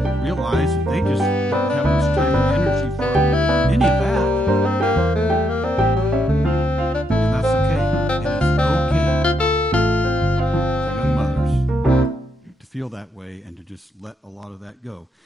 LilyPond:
<<
  \new Staff \with { instrumentName = "Grand piano" } { \time 4/4 \key c \mixolydian \tempo 4 = 183 <g g' g''>4 <bes bes' c''>8 <g g' g''>4 <bes bes' c''>4 <g g' g''>8~ | <g g' g''>8 <b b' d''>4 <b b' d''>4 <g g' g''>8 <b b' d''>4 | <g g' g''>4 <b b' d''>8 <g g' g''>4 <b b' d''>4 <g g' g''>8~ | <g g' g''>8 <bes bes' c''>4 <bes bes' c''>4 <g g' g''>8 <bes bes' c''>4 |
<g g' g''>4 <bes bes' d''>8 <g g' g''>4 <cis' cis'' e''>4 <f f' f''>8 | r8 <f' f''>4 <a a'>4 <c' c''>4 <f' f''>8 | <f f'>4 <c' c''>4 <d' d''>8 <f' f''>4 <c' c''>8~ | <c' c''>8 <f' f''>4 <a a'>4 <c' c''>4 <f' f''>8 |
<f f'>4 <c' c''>4 <d' d''>8 <f' f''>4 <bes bes'>8 | <c g bes c' d' e'>8 r2. r8 | }
  \new Staff \with { instrumentName = "Tenor saxophone" } { \time 4/4 \key c \mixolydian d'4. r4. g8 b8~ | b8 c'8 d'8 e'8 d'8 c'4 d'8~ | d'8 r8 b4 e'4 r8 d'8 | g2 c'8 bes4 a8~ |
a8 bes8 c'4 g4 a8 c'8~ | c'4 d'8 e'4 c'4 d'8~ | d'8 c'8 d'8 f'8 c'4 e'4 | f'8 a'4 f'2 c'8~ |
c'2.~ c'8 r8 | c'8 r2. r8 | }
  \new Staff \with { instrumentName = "Fingered electric bass" } { \clef bass \time 4/4 \key c \mixolydian c,4. e,4. g,4~ | g,4. d,4. g,,4~ | g,,4. d,4. c,4~ | c,4. g,4. e,4~ |
e,4. a,,4. d,4~ | d,4. a,,4. g,,4~ | g,,4. d,4. d,4~ | d,4. a,,4. g,,4~ |
g,,4. d,4 d,8 c,4 | c,8 r2. r8 | }
>>